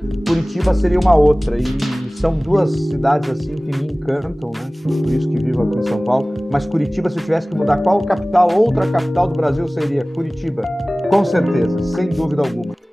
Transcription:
Already playing: F1 G#3 C4 D#4 G4 G#4
0.26 snare, closed hi-hat
0.63 G#3 D#4 G4, kick, closed hi-hat, shaker
0.87 D1
1.02 kick, closed hi-hat
1.42 D#1, closed hi-hat, shaker
1.65 snare
1.80 snare, closed hi-hat
2.16 F1, shaker
2.50 D#3 D4
2.58 F4
2.62 G4
4.85 D#3 C#4 F4
4.91 G4
5.59 G#3 D#4
5.67 G4
5.71 B4
5.78 C5
7.55 G#3 D#4
7.59 G4 D5
8.67 C3 C4
8.75 D#4
8.79 A#4
10.64 F5
10.88 G4 D#5
11.04 F4 D5
11.27 D#4 C5
11.36 F3 C4
11.44 D#4
11.48 G#4

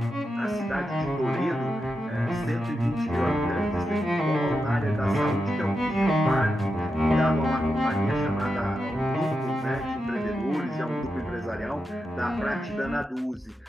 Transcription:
0.00 A#2
0.13 C#4
0.27 A#3
0.44 G#3
0.59 G3
0.75 F3
0.89 D#3
1.05 C#3
1.20 C3
1.37 F3
1.52 C3
1.68 A3
1.83 C3
1.98 A3
2.12 A#2
2.29 F3
2.45 A#2
2.61 A#3
2.78 A#2
2.94 A#3
3.09 F2
3.26 D3
3.43 F2
3.57 G#3
3.74 F2
3.89 G#3
4.04 F3
4.20 D#3
4.35 D3
4.51 C3
4.66 A#2
4.83 G#2
4.99 G2
5.16 D3
5.31 G2
5.48 B3
5.63 G2
5.78 B3
5.92 G3
6.09 D#3
6.25 C3
6.41 G#2
6.58 G2
6.75 F2
6.92 D#2
7.11 D#3
7.27 D#2
7.44 C4
7.61 D#2
7.77 C4
7.92 G2
8.09 D3
8.27 G2
8.45 B3
8.62 G2
8.78 B3
8.95 C3
9.14 D#3
9.31 C3
9.48 C4
9.65 C3
9.83 C4
9.98 A#3
10.15 G#3
10.33 G3
10.52 F3
10.70 D#3
10.89 D3
11.07 F2
11.25 F3
11.42 F2
11.59 G#3
11.74 F2
11.90 G#3
12.06 F2
12.21 A#3
12.38 G#3
12.53 F3
12.69 G#3
12.85 A#3

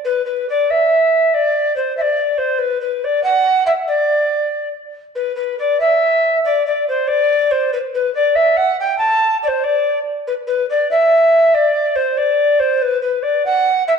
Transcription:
0.04 B4
0.25 B4
0.49 D5
0.70 E5
1.34 D5
1.76 C5
1.97 E5
2.01 D5
2.37 C5
2.58 B4
2.81 B4
3.04 D5
3.23 F#5
3.66 E5
3.87 D5
5.15 B4
5.35 B4
5.59 D5
5.80 E5
6.44 D5
6.66 D5
6.88 C5
7.07 D5
7.51 C5
7.73 B4
7.94 B4
8.14 D5
8.35 E5
8.57 F#5
8.80 G5
8.98 A5
9.43 D5
9.47 C5
9.63 D5
10.27 B4
10.47 B4
10.69 D5
10.90 E5
11.54 D5
11.95 C5
12.17 D5
12.59 C5
12.82 B4
13.01 B4
13.22 D5
13.45 F#5
13.87 E5

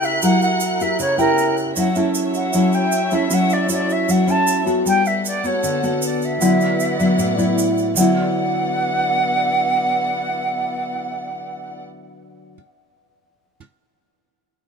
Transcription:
Already playing: C#3 E4 F#4 G4 A#4 F#6
0.03 E5, shaker
0.22 F#3 E4 G4 A#4 F#5, shaker
0.42 F#5, shaker
0.60 shaker
0.80 E4 G4 A#4 E5, shaker
0.99 C#3 C#5, shaker
1.18 E4 G4 A#4 G5, shaker
1.38 shaker
1.57 shaker
1.76 F#3 C#4 E4 A4 C#5 E5 F#5, shaker
1.95 C#4 E4 A4, shaker
2.15 shaker
2.34 F#5, shaker
2.53 F#3 C#4 E4 A4, shaker
2.73 G5, shaker
2.92 shaker
3.11 C#4 E4 A4 E5, shaker
3.30 F#3 C#4 E4 A4 F#5, shaker
3.50 D5, shaker
3.69 C#4 E4 A4, shaker
3.73 D5
3.90 E5, shaker
4.09 F#3 F#5, shaker
4.27 C#4 E4 A4 A5, shaker
4.47 shaker
4.66 B3 F#4 A4, shaker
4.84 G3 B3 A4 F#5 G5, shaker
5.05 E5, shaker
5.25 D5, shaker
5.44 B3 F#4 A4 C#5, shaker
5.63 D3, shaker
5.83 B3 F#4 A4, shaker
6.02 D5, shaker
6.22 E5, shaker
6.40 D3 F#3 B3 E4 D5 F#5, shaker
6.61 shaker
6.80 shaker
6.99 F#3 B3 E4, shaker
7.18 A2, shaker
7.37 F#3 B3 E4, shaker
7.58 shaker
7.78 shaker
7.95 D3 F#3 B3 E4 D5 F#5, shaker
8.00 E4

